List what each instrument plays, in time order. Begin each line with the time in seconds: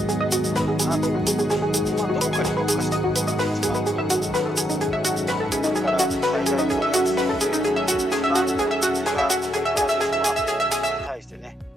Already playing: synth drone G#2 D#3, analog synth pad D#3 F#3 G#3 B3 F#4, ambient pad B3 G#4 D#5 F#5
0.09 synth pluck G#4, closed hi-hat, shaker
0.21 synth pluck D#5
0.32 synth pluck F#4, closed hi-hat, shaker
0.44 shaker
0.56 synth pluck B4, snare, closed hi-hat, shaker
0.68 synth pluck G#4
0.79 synth pluck G#4, closed hi-hat, shaker
0.91 synth pluck D#4, shaker
1.03 synth pluck B4, closed hi-hat, shaker
1.15 synth pluck F#4
1.27 synth pluck G#4, closed hi-hat, shaker
1.39 synth pluck G#4, shaker
1.50 synth pluck G#4, snare, closed hi-hat, shaker
1.62 synth pluck G#4
1.74 synth pluck G#4, closed hi-hat, shaker
1.86 snare, shaker
1.98 closed hi-hat, shaker
2.09 synth pluck F#4
2.21 synth pluck B4, closed hi-hat, shaker
2.33 synth pluck G#5, snare, shaker
2.44 synth pluck G#4, snare, closed hi-hat, shaker
2.57 synth pluck B4
2.68 synth pluck G#4, closed hi-hat, shaker
2.81 shaker
2.91 synth pluck D#5, closed hi-hat, shaker
3.04 synth pluck F#4
3.16 synth pluck B4, closed hi-hat, shaker
3.28 synth pluck D#5, closed hi-hat, shaker
3.38 synth pluck B4, snare, open hi-hat, shaker
3.63 synth pluck G#4, closed hi-hat, shaker
3.75 synth pluck B4, shaker
3.86 analog synth pad F#3 C#4 A4, ambient pad C#4, synth pluck G#4, closed hi-hat, shaker
3.98 synth pluck E5, ambient pad E5
4.09 synth pluck F#4, closed hi-hat, shaker
4.14 ambient pad A4
4.22 shaker
4.34 synth pluck B4, snare, closed hi-hat, shaker
4.46 synth pluck A4
4.57 synth pluck G#4, closed hi-hat, shaker
4.69 synth pluck D#4, shaker
4.81 synth pluck G#4, closed hi-hat, shaker
4.93 synth pluck E5
5.05 synth pluck F#4, closed hi-hat, shaker
5.17 shaker
5.27 synth pluck B4, snare, closed hi-hat, shaker
5.40 synth pluck A4
5.52 synth pluck G#4, closed hi-hat, shaker
5.64 synth pluck D#4, snare, shaker
5.76 synth pluck G#4, closed hi-hat, shaker
5.88 synth pluck E5
5.99 synth pluck F#4, closed hi-hat, shaker
6.10 snare, shaker
6.22 synth pluck B4, snare, closed hi-hat, shaker
6.35 synth pluck A4
6.46 synth pluck G#4, closed hi-hat, shaker
6.58 synth pluck D#4, shaker
6.70 synth pluck G#4, closed hi-hat, shaker
6.82 synth pluck E5
6.94 synth pluck F#4, closed hi-hat, shaker
7.05 closed hi-hat, shaker
7.17 synth pluck B4, snare, open hi-hat, shaker
7.29 synth pluck A4
7.41 synth pluck G#4, closed hi-hat, shaker
7.53 synth pluck D#4, shaker
7.64 synth pluck G#4, closed hi-hat, shaker
7.76 synth pluck E5
7.88 synth pluck F#4, closed hi-hat, shaker
7.99 shaker
8.11 synth pluck G#4, snare, closed hi-hat, shaker
8.24 synth pluck E5
8.35 synth pluck F#4, closed hi-hat, shaker
8.48 ambient pad D#5, shaker
8.59 synth pluck G#4, closed hi-hat, shaker
8.71 synth pluck E5
8.82 synth pluck F#4, closed hi-hat, shaker
8.95 shaker
9.06 synth pluck G#4, snare, closed hi-hat, shaker
9.18 synth pluck E5
9.30 synth pluck F#4, closed hi-hat, shaker
9.42 snare, shaker
9.53 synth pluck G#4, closed hi-hat, shaker
9.65 synth pluck E5
9.77 synth pluck G#4, closed hi-hat, shaker
9.88 synth pluck E5, snare, shaker
10.00 synth pluck G#4, snare, closed hi-hat, shaker
10.13 synth pluck E5
10.24 synth pluck G#4, closed hi-hat, shaker
10.36 synth pluck E5, shaker
10.47 synth pluck G#4, closed hi-hat, shaker
10.60 synth pluck E5
10.71 synth pluck G#4, snare, closed hi-hat, shaker
10.83 synth pluck E5, closed hi-hat, shaker